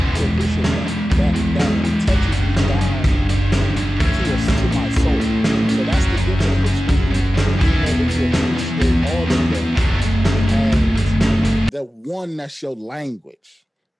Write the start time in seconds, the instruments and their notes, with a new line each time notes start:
Already playing: fingered electric bass E1, distorted electric guitar E3 G#3 B3
0.15 distorted electric guitar E3 G#3, closed hi-hat
0.39 distorted electric guitar E3 G#3, closed hi-hat
0.64 distorted electric guitar E3 G#3, snare, closed hi-hat
0.86 distorted electric guitar E3 G#3, closed hi-hat
1.11 fingered electric bass E2, distorted electric guitar E3 G#3, kick, closed hi-hat
1.34 distorted electric guitar E3 G#3, closed hi-hat
1.59 distorted electric guitar E3 G#3, snare, closed hi-hat
1.84 distorted electric guitar E3 G#3, closed hi-hat
2.07 fingered electric bass F#1, distorted electric guitar F#3 D4 F#4, kick, closed hi-hat
2.32 distorted electric guitar F#3 D4, closed hi-hat
2.57 distorted electric guitar F#3 D4, snare, closed hi-hat
2.81 distorted electric guitar F#3 D4, closed hi-hat
3.04 fingered electric bass F#1, distorted electric guitar F#3 D4, kick, snare, closed hi-hat
3.29 distorted electric guitar F#3 D4, closed hi-hat
3.52 distorted electric guitar F#3 D4, snare, closed hi-hat
3.76 fingered electric bass F#1, distorted electric guitar F#3 D4, closed hi-hat
4.00 fingered electric bass A1, distorted electric guitar A3 C#4 E4, kick, closed hi-hat
4.24 distorted electric guitar A3 C#4, closed hi-hat
4.48 distorted electric guitar A3 C#4, kick, snare, closed hi-hat
4.71 distorted electric guitar A3 C#4, closed hi-hat
4.96 fingered electric bass A2, distorted electric guitar A3 C#4, kick, closed hi-hat
5.20 distorted electric guitar A3 C#4, closed hi-hat
5.44 distorted electric guitar A3 C#4, snare, closed hi-hat
5.69 distorted electric guitar A3 C#4, closed hi-hat
5.92 fingered electric bass F#1, distorted electric guitar F#3 C#4 F#4, kick, closed hi-hat
6.17 distorted electric guitar F#3 C#4, closed hi-hat
6.40 distorted electric guitar F#3 C#4, snare, closed hi-hat
6.64 distorted electric guitar F#3 C#4, closed hi-hat
6.88 fingered electric bass F#1, distorted electric guitar F#3 C#4, kick, closed hi-hat
7.12 distorted electric guitar F#3 C#4, closed hi-hat
7.35 distorted electric guitar F#3 C#4, snare, closed hi-hat
7.59 fingered electric bass E1, distorted electric guitar E3 B3 E4, kick, closed hi-hat
7.84 distorted electric guitar E3 B3, closed hi-hat
8.08 distorted electric guitar E3 B3, closed hi-hat
8.32 distorted electric guitar E3 B3, snare, closed hi-hat
8.56 distorted electric guitar E3 B3, closed hi-hat
8.80 fingered electric bass E2, distorted electric guitar E3 B3, kick, closed hi-hat
9.03 distorted electric guitar E3 B3, closed hi-hat
9.27 distorted electric guitar E3 B3, snare, closed hi-hat
9.52 distorted electric guitar E3 B3, closed hi-hat
9.75 fingered electric bass F#1, distorted electric guitar F#3 A3 D4, kick, closed hi-hat
10.01 distorted electric guitar F#3 A3, closed hi-hat
10.25 distorted electric guitar F#3 A3, snare, closed hi-hat
10.48 distorted electric guitar F#3 A3, closed hi-hat
10.72 fingered electric bass F#1, distorted electric guitar F#3 A3, kick, closed hi-hat
10.96 distorted electric guitar F#3 A3, closed hi-hat
11.20 distorted electric guitar F#3 A3, snare, closed hi-hat
11.43 fingered electric bass F#1, distorted electric guitar F#3 A3, closed hi-hat